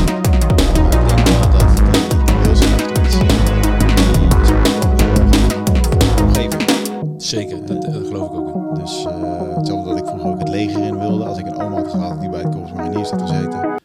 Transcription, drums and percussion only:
0.08 snare soft
0.08 closed hi-hat medium
0.25 kick loud
0.25 closed hi-hat medium
0.33 snare soft
0.41 closed hi-hat medium
0.50 kick loud
0.58 snare loud
0.58 closed hi-hat medium
0.75 kick medium
0.75 closed hi-hat medium
0.92 closed hi-hat medium
1.09 closed hi-hat medium
1.18 snare medium
1.26 snare loud
1.26 closed hi-hat medium
1.43 kick loud
1.43 closed hi-hat medium
1.60 kick loud
1.60 closed hi-hat medium
1.77 closed hi-hat medium
1.94 snare loud
1.94 closed hi-hat medium
2.11 kick loud
2.11 closed hi-hat medium
2.28 snare medium
2.28 closed hi-hat medium
2.45 kick loud
2.45 closed hi-hat medium
2.62 snare loud
2.62 closed hi-hat medium
2.79 snare soft
2.79 closed hi-hat medium
2.96 kick loud
2.96 closed hi-hat loud
3.04 snare soft
3.13 closed hi-hat medium
3.21 kick loud
3.30 snare loud
3.30 closed hi-hat loud
3.47 closed hi-hat medium
3.63 closed hi-hat loud
3.80 closed hi-hat medium
3.89 snare medium
3.97 snare loud
3.97 closed hi-hat loud
4.14 kick loud
4.14 closed hi-hat medium
4.31 kick loud
4.31 closed hi-hat loud
4.48 closed hi-hat medium
4.65 snare loud
4.65 closed hi-hat loud
4.82 kick loud
4.82 closed hi-hat medium
4.99 snare medium
4.99 closed hi-hat loud
5.16 kick loud
5.16 closed hi-hat medium
5.33 snare loud
5.33 closed hi-hat loud
5.50 snare soft
5.50 closed hi-hat medium
5.67 kick loud
5.67 closed hi-hat loud
5.75 snare soft
5.84 closed hi-hat medium
5.92 kick loud
6.01 snare loud
6.01 closed hi-hat loud
6.18 kick medium
6.18 closed hi-hat medium
6.35 closed hi-hat loud
6.52 closed hi-hat medium
6.60 snare medium
6.68 snare loud
6.68 closed hi-hat loud
6.85 closed hi-hat medium

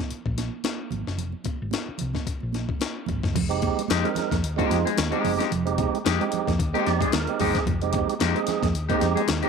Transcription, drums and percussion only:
0.11 closed hi-hat medium
0.26 kick medium
0.38 snare soft
0.38 closed hi-hat medium
0.38 high conga medium
0.64 snare medium
0.64 closed hi-hat medium
0.64 muted conga soft
0.64 high conga medium
0.91 closed hi-hat medium
0.91 high conga medium
0.91 low conga medium
1.07 snare soft
1.18 closed hi-hat medium
1.18 low conga medium
1.32 muted conga soft
1.44 kick medium
1.44 closed hi-hat medium
1.44 high conga medium
1.71 snare medium
1.71 closed hi-hat medium
1.71 high conga medium
1.86 muted conga soft
1.98 closed hi-hat medium
1.98 low conga medium
2.14 kick medium
2.14 snare soft
2.14 high conga medium
2.26 kick medium
2.26 closed hi-hat medium
2.26 muted conga soft
2.40 muted conga soft
2.53 snare soft
2.53 closed hi-hat medium
2.53 high conga medium
2.69 kick medium
2.80 snare medium
2.80 closed hi-hat medium
2.80 high conga medium
3.06 kick medium
3.06 closed hi-hat soft
3.06 high conga medium
3.06 low conga medium
3.23 kick medium
3.23 snare soft
3.33 kick loud
3.33 closed hi-hat medium
3.33 crash loud
3.33 low conga medium
3.51 closed hi-hat soft
3.62 kick medium
3.62 closed hi-hat medium
3.62 high conga medium
3.79 closed hi-hat medium
3.88 snare loud
3.88 closed hi-hat medium
3.88 muted conga soft
3.88 high conga medium
4.04 closed hi-hat soft
4.04 muted conga soft
4.15 snare soft
4.15 closed hi-hat medium
4.15 low conga medium
4.32 kick medium
4.32 snare soft
4.32 closed hi-hat soft
4.44 closed hi-hat medium
4.58 kick medium
4.58 closed hi-hat soft
4.58 muted conga soft
4.70 snare soft
4.70 closed hi-hat medium
4.70 high conga medium
4.87 closed hi-hat medium
4.97 snare loud
4.97 closed hi-hat medium
4.97 muted conga soft
4.97 high conga medium
5.12 closed hi-hat soft
5.24 open hi-hat medium
5.24 high conga loud
5.24 low conga loud
5.40 snare soft
5.40 closed hi-hat medium
5.52 closed hi-hat medium
5.52 low conga medium
5.67 closed hi-hat soft
5.67 muted conga soft
5.78 kick loud
5.78 closed hi-hat medium
5.78 high conga medium
5.95 closed hi-hat medium
6.06 snare loud
6.06 closed hi-hat medium
6.06 high conga loud
6.21 closed hi-hat soft
6.21 muted conga soft
6.32 closed hi-hat medium
6.32 low conga loud
6.48 kick medium
6.48 snare soft
6.48 closed hi-hat soft
6.59 kick medium
6.59 closed hi-hat medium
6.75 closed hi-hat soft
6.87 snare soft
6.87 closed hi-hat medium
6.87 high conga medium
7.01 kick loud
7.01 closed hi-hat medium
7.12 snare loud
7.12 closed hi-hat medium
7.12 muted conga soft
7.12 high conga medium
7.27 closed hi-hat soft
7.40 kick medium
7.40 open hi-hat medium
7.40 high conga medium
7.40 low conga medium
7.55 kick loud
7.55 snare soft
7.55 closed hi-hat medium
7.67 kick loud
7.67 closed hi-hat medium
7.67 low conga medium
7.82 closed hi-hat soft
7.93 kick medium
7.93 closed hi-hat medium
7.93 high conga medium
8.09 closed hi-hat medium
8.20 snare loud
8.20 closed hi-hat medium
8.20 muted conga soft
8.20 high conga loud
8.36 closed hi-hat soft
8.47 snare soft
8.47 closed hi-hat medium
8.47 low conga medium
8.63 kick medium
8.63 snare soft
8.63 closed hi-hat soft
8.75 closed hi-hat medium
8.75 muted conga soft
8.89 kick medium
8.89 closed hi-hat soft
8.89 muted conga soft
9.00 snare soft
9.00 closed hi-hat medium
9.00 high conga medium
9.17 closed hi-hat medium
9.28 snare loud
9.28 closed hi-hat medium
9.28 high conga medium
9.43 closed hi-hat soft
9.43 muted conga soft

